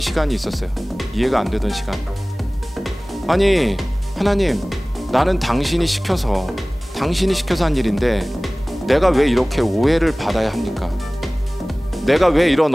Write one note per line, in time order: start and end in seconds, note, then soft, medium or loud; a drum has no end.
0.00 12.59 G4 medium
0.00 12.59 D5 medium
0.00 3.62 A#5 medium
0.06 0.42 G1 loud
0.06 kick loud
0.06 snare loud
0.06 closed hi-hat medium
0.21 snare soft
0.21 closed hi-hat soft
0.30 closed hi-hat medium
0.30 open hi-hat medium
0.44 0.75 F1 medium
0.44 closed hi-hat medium
0.53 kick loud
0.53 closed hi-hat medium
0.68 closed hi-hat soft
0.76 0.88 G1 loud
0.76 cross-stick medium
0.76 closed hi-hat medium
0.76 open hi-hat loud
0.90 1.22 F1 loud
0.90 closed hi-hat medium
1.00 kick loud
1.00 snare loud
1.00 closed hi-hat medium
1.14 closed hi-hat soft
1.23 1.35 A#1 loud
1.23 snare soft
1.23 closed hi-hat medium
1.23 open hi-hat medium
1.37 1.45 G1 medium
1.37 closed hi-hat medium
1.46 1.58 G1 medium
1.46 kick loud
1.46 closed hi-hat medium
1.60 1.91 G1 loud
1.60 closed hi-hat soft
1.70 1.77 A#3 medium
1.70 1.77 G4 medium
1.70 1.77 A4 medium
1.70 1.77 G5 medium
1.70 closed hi-hat medium
1.70 open hi-hat loud
1.83 closed hi-hat soft
1.83 closed hi-hat medium
1.93 2.05 A#1 loud
1.93 kick loud
1.93 snare loud
1.93 closed hi-hat medium
2.07 2.38 G2 medium
2.07 closed hi-hat soft
2.16 closed hi-hat medium
2.16 open hi-hat medium
2.30 closed hi-hat medium
2.39 2.74 A#1 medium
2.39 kick loud
2.39 closed hi-hat medium
2.53 closed hi-hat soft
2.63 cross-stick medium
2.63 closed hi-hat medium
2.63 open hi-hat loud
2.77 3.08 G1 loud
2.77 cross-stick medium
2.77 closed hi-hat medium
2.86 kick loud
2.86 snare medium
2.86 snare loud
2.86 closed hi-hat medium
2.92 snare medium
2.92 closed hi-hat medium
2.99 snare medium
2.99 closed hi-hat soft
2.99 closed hi-hat medium
3.04 snare medium
3.04 closed hi-hat medium
3.09 3.21 A#1 loud
3.09 snare soft
3.09 closed hi-hat medium
3.09 open hi-hat medium
3.23 3.31 G1 medium
3.23 snare soft
3.23 closed hi-hat medium
3.32 3.44 G1 medium
3.32 kick loud
3.32 closed hi-hat medium
3.46 3.77 G1 loud
3.46 snare soft
3.46 closed hi-hat soft
3.56 3.63 A#3 medium
3.56 3.63 G4 medium
3.56 3.63 A4 medium
3.56 3.63 D5 medium
3.56 7.34 C6 medium
3.56 closed hi-hat medium
3.56 open hi-hat loud
3.70 closed hi-hat medium
3.79 4.14 G1 loud
3.79 kick loud
3.79 snare loud
3.79 closed hi-hat medium
3.93 snare soft
3.93 closed hi-hat soft
4.02 closed hi-hat medium
4.02 open hi-hat medium
4.16 4.47 F1 medium
4.16 closed hi-hat soft
4.25 kick loud
4.25 closed hi-hat medium
4.39 closed hi-hat soft
4.48 4.60 G1 medium
4.48 cross-stick medium
4.48 closed hi-hat medium
4.48 open hi-hat loud
4.62 4.94 F1 loud
4.62 closed hi-hat soft
4.71 kick loud
4.71 snare loud
4.71 closed hi-hat medium
4.86 closed hi-hat soft
4.95 5.07 A#1 medium
4.95 snare soft
4.95 closed hi-hat medium
4.95 open hi-hat medium
5.09 5.17 G1 loud
5.09 closed hi-hat soft
5.18 5.30 G1 medium
5.18 kick loud
5.18 closed hi-hat medium
5.32 5.63 G1 medium
5.32 closed hi-hat soft
5.41 5.49 A#3 medium
5.41 5.49 G4 medium
5.41 5.49 A4 medium
5.41 5.49 G5 loud
5.41 closed hi-hat medium
5.41 open hi-hat loud
5.56 closed hi-hat soft
5.56 closed hi-hat medium
5.65 5.77 A#1 loud
5.65 kick loud
5.65 snare loud
5.65 closed hi-hat medium
5.79 6.10 G2 medium
5.79 closed hi-hat soft
5.88 closed hi-hat medium
5.88 open hi-hat medium
6.02 closed hi-hat soft
6.11 6.46 G1 medium
6.11 kick loud
6.11 closed hi-hat medium
6.25 closed hi-hat soft
6.35 cross-stick medium
6.35 closed hi-hat medium
6.35 open hi-hat loud
6.49 6.93 A#1 medium
6.49 cross-stick medium
6.49 closed hi-hat soft
6.58 kick loud
6.58 snare loud
6.58 closed hi-hat medium
6.72 closed hi-hat soft
6.81 snare medium
6.81 closed hi-hat medium
6.81 open hi-hat medium
6.89 snare medium
6.89 closed hi-hat medium
6.94 7.03 A#1 medium
6.94 snare medium
6.94 closed hi-hat medium
6.94 closed hi-hat soft
7.00 snare medium
7.00 closed hi-hat medium
7.04 7.16 G1 medium
7.04 kick loud
7.04 closed hi-hat medium
7.18 7.49 G1 loud
7.18 snare soft
7.18 closed hi-hat soft
7.28 7.35 A#3 medium
7.28 7.35 G4 medium
7.28 7.35 A4 medium
7.28 7.35 D5 medium
7.28 11.06 A#5 medium
7.28 closed hi-hat medium
7.28 open hi-hat loud
7.42 closed hi-hat medium
7.50 7.86 G1 loud
7.50 kick loud
7.50 snare loud
7.50 closed hi-hat medium
7.65 snare soft
7.65 closed hi-hat soft
7.74 closed hi-hat medium
7.74 open hi-hat medium
7.88 8.19 F1 medium
7.88 closed hi-hat soft
7.97 kick loud
7.97 closed hi-hat medium
8.12 closed hi-hat soft
8.21 8.32 G1 medium
8.21 cross-stick medium
8.21 closed hi-hat medium
8.21 open hi-hat loud
8.35 8.66 F1 loud
8.35 closed hi-hat soft
8.44 kick loud
8.44 snare loud
8.44 closed hi-hat medium
8.58 closed hi-hat soft
8.67 8.79 A#1 loud
8.67 snare soft
8.67 closed hi-hat medium
8.67 open hi-hat medium
8.81 8.89 G1 medium
8.81 closed hi-hat medium
8.90 9.02 G1 medium
8.90 kick loud
8.90 closed hi-hat medium
9.04 9.36 G1 loud
9.04 closed hi-hat soft
9.14 9.21 A#3 medium
9.14 9.21 G4 medium
9.14 9.21 A4 medium
9.14 9.21 G5 loud
9.14 closed hi-hat medium
9.14 open hi-hat loud
9.27 closed hi-hat soft
9.27 closed hi-hat medium
9.37 9.49 A#1 loud
9.37 kick loud
9.37 snare loud
9.37 closed hi-hat medium
9.51 9.82 G2 medium
9.51 closed hi-hat soft
9.60 closed hi-hat medium
9.60 open hi-hat medium
9.74 closed hi-hat soft
9.83 10.18 A#1 medium
9.83 kick loud
9.83 closed hi-hat medium
9.97 closed hi-hat soft
10.07 cross-stick medium
10.07 closed hi-hat medium
10.07 open hi-hat loud
10.21 10.52 G1 loud
10.21 cross-stick medium
10.21 closed hi-hat soft
10.30 kick loud
10.30 snare medium
10.30 snare loud
10.30 closed hi-hat medium
10.37 snare medium
10.37 closed hi-hat medium
10.44 snare medium
10.44 closed hi-hat medium
10.44 closed hi-hat soft
10.49 snare medium
10.49 closed hi-hat medium
10.53 10.65 A#1 loud
10.53 snare soft
10.53 closed hi-hat medium
10.53 open hi-hat medium
10.67 10.75 G1 loud
10.67 snare soft
10.67 closed hi-hat medium
10.76 10.88 G1 loud
10.76 kick loud
10.76 closed hi-hat medium
10.90 11.22 G1 loud
10.90 snare soft
10.90 closed hi-hat soft
10.99 11.07 A#3 medium
10.99 11.07 G4 medium
10.99 11.07 A4 medium
10.99 11.07 D5 medium
10.99 12.59 D6 medium
10.99 closed hi-hat medium
10.99 open hi-hat loud
11.14 closed hi-hat medium
11.22 11.58 G1 loud
11.22 kick medium
11.22 snare loud
11.22 closed hi-hat medium
11.37 snare soft
11.37 closed hi-hat soft
11.46 closed hi-hat medium
11.46 open hi-hat medium
11.60 11.91 F1 loud
11.60 closed hi-hat medium
11.69 kick loud
11.69 closed hi-hat medium
11.84 closed hi-hat soft
11.92 12.05 G1 loud
11.92 cross-stick medium
11.92 closed hi-hat medium
11.92 open hi-hat loud
12.07 12.38 F1 loud
12.07 closed hi-hat medium
12.16 kick medium
12.16 snare loud
12.16 closed hi-hat medium
12.30 closed hi-hat soft
12.39 12.51 A#1 loud
12.39 snare soft
12.39 closed hi-hat medium
12.39 open hi-hat medium
12.53 12.59 G1 loud
12.53 closed hi-hat medium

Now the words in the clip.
시간이 있었어요. 이해가 안 되던 시간. 아니, 하나님, 나는 당신이 시켜서, 당신이 시켜서 한 일인데 내가 왜 이렇게 오해를 받아야 합니까? 내가 왜 이런